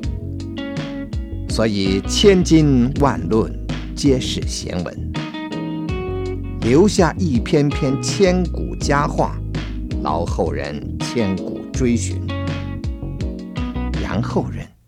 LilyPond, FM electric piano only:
\new Staff \with { instrumentName = "FM electric piano" } { \time 4/4 \key b \major \tempo 4 = 82 <gis ais cis' e'>2 <fis ais cis' dis'>2 | <fis ais b dis'>4. <fis gis ais dis'>2 <e gis ais cis'>8~ | <e gis ais cis'>2 <fis ais cis' dis'>2 | <fis ais b dis'>4. <fis gis ais dis'>2 <gis ais cis' e'>8~ |
<gis ais cis' e'>2 <fis ais cis' dis'>2 | }